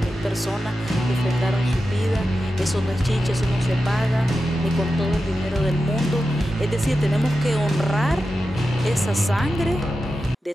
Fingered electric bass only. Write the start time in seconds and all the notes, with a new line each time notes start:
0.02 A1
0.88 B1
1.73 G1
2.16 F#1
3.01 B0
3.43 B0
4.28 E1
5.13 F#1
5.56 D1
6.41 A1
6.84 D1
8.11 F#1
8.54 B0
8.96 G1
9.39 C#1
10.24 B0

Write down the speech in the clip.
mil personas que ofrendaron su vida, eso no es chiche, eso no se paga ni con todo el dinero del mundo. Es decir, tenemos que honrar esa sangre de